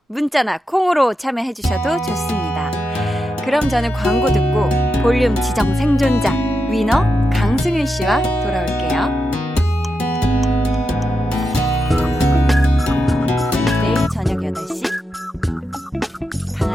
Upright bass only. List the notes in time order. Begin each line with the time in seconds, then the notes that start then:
1.64 E2
3.62 B1
4.28 C#2
4.94 B1
5.61 A1
6.27 G#1
6.92 A1
7.58 B1
9.57 E2
10.22 G#1
10.89 A1
11.54 B1
12.20 C#2
12.87 B1
13.53 A1